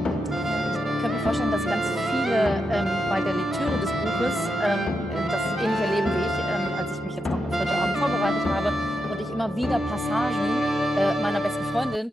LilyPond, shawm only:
\new Staff \with { instrumentName = "Shawm" } { \time 3/4 \key d \minor \tempo 4 = 150 \tuplet 3/2 { r4 f''8 } f''8. d''16 \tuplet 3/2 { d''4 e''8 } | d''4 f''8. e''16 f''8 g''8 | \tuplet 3/2 { r4 f''8 } f''8. d''16 \tuplet 3/2 { d''4 e''8 } | d''8 e''8 f''8. e''16 f''8 g''8 |
\tuplet 3/2 { r4 e''8 } f''8. g''16 a''4 | f''2~ f''8 r8 | \tuplet 3/2 { r4 f''8 } f''8. d''16 d''8 e''8 | d''2 r4 |
d''2.~ | d''2. | }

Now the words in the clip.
Mhm. Ja. Ich könnte mir vorstellen, dass ganz viele ähm, bei der Lektüre des Buches ähm, das ähnlich erleben wie ich, ähm, als ich mich jetzt auch auf heute Abend vorbereitet habe und ich immer wieder Passagen äh, meiner besten Freundin